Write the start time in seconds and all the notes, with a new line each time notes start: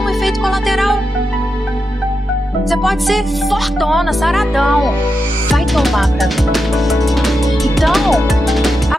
Already playing: G1 A3 B3 D4 G4 A4 B4 B5
0.27 A5
0.63 A5
0.89 G5
1.15 F#5
1.33 B5
1.67 G5
2.02 G5
2.29 F#5
2.53 E1 F#3 G3 D4 E4 B4 E5
2.72 B5
3.07 G5
3.41 G5
3.76 F#5
3.93 E5
4.10 A1 G3 A3 C#4 E4 G4 B4
4.81 reverse cymbal
5.50 B1 D3 E3 A3 C#4 D4 E4 A4 B4 C#5 A5, kick, closed hi-hat, sub drop
5.68 snare, closed hi-hat
5.76 A3 C#4 D4 E4 B4, snare, closed hi-hat
5.85 F#5, snare, closed hi-hat
6.03 kick, closed hi-hat
6.20 F#5, closed hi-hat
6.30 snare
6.37 A1 A3 C#4 D4 E4 B4, kick, closed hi-hat
6.47 A3 C#4 D4 E4 B4 E5
6.54 snare, closed hi-hat
6.65 snare
6.72 A3 C#4 D4 E4 B4 D5, closed hi-hat, open hi-hat
6.90 B1 A3 C#4 D4 E4 B4 E5, closed hi-hat
7.00 closed hi-hat
7.07 closed hi-hat
7.16 A3 C#4 D4 E4 B4, snare
7.25 D5, snare, closed hi-hat
7.43 B4, closed hi-hat
7.60 F#1, closed hi-hat
7.77 A3 C#4 D4 E4 B4, kick, closed hi-hat
7.86 A3 C#4 D4 E4 B4, snare
7.95 F#1, snare, closed hi-hat
8.04 snare
8.12 A1 A3 C#4 D4 E4 B4, closed hi-hat
8.29 B1 A3 C#4 D4 E4 B4 A5, kick, closed hi-hat
8.47 G5, snare, closed hi-hat
8.55 A3 C#4 D4 E4 B4, snare, closed hi-hat
8.64 F#5, snare, closed hi-hat
8.82 kick, closed hi-hat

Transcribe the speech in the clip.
um efeito colateral. Você pode ser fortona, saradão. Vai tomar para ver. Então, a